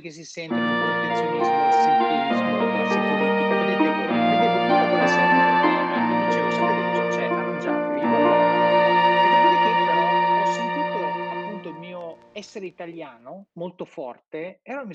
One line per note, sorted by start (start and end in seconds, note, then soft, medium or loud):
0.50 2.26 A#2 soft
0.50 1.37 F3 soft
0.50 1.37 A#4 soft
0.50 1.07 D5 medium
0.81 1.29 A#3 soft
1.09 1.59 A#4 soft
1.09 1.17 F5 medium
1.40 2.32 A#3 soft
1.40 1.88 F4 soft
1.40 2.32 A#4 soft
1.40 2.02 G5 medium
1.71 2.18 A#4 soft
2.00 2.30 F4 soft
2.00 2.32 F5 medium
2.30 4.05 A#2 soft
2.30 4.09 G3 medium
2.30 2.62 C5 soft
2.30 4.09 D#5 medium
2.60 3.08 A#3 soft
2.60 2.91 A#4 soft
2.90 3.38 G4 soft
2.90 3.21 A4 soft
3.20 4.10 A#4 medium
3.20 3.68 A#4 medium
3.50 3.97 G4 soft
3.80 4.09 D#4 soft
4.09 4.98 A#2 medium
4.09 5.92 F3 medium
4.09 5.95 D5 medium
4.09 4.68 F5 medium
4.39 4.88 A#3 soft
4.69 4.97 D4 soft
4.69 4.97 F4 soft
4.69 4.77 G5 medium
5.00 5.92 F2 medium
5.00 5.62 A5 medium
5.32 5.82 C4 soft
5.62 5.92 D#4 soft
5.62 5.92 F4 soft
5.62 5.71 C6 medium
5.95 7.99 A#2 soft
5.95 7.75 F3 medium
5.95 7.75 D5 soft
5.95 6.94 A#5 medium
6.28 6.82 A#3 soft
6.62 7.17 F4 soft
6.96 7.52 A#4 soft
7.31 7.88 F4 soft
7.67 8.03 D4 soft
8.03 11.39 A#2 medium
8.03 11.39 F3 medium
8.03 11.38 D5 medium
8.03 11.39 A#5 medium
8.11 11.46 A#3 soft
8.18 11.53 D4 medium
8.25 11.60 F4 medium
8.32 11.67 D5 soft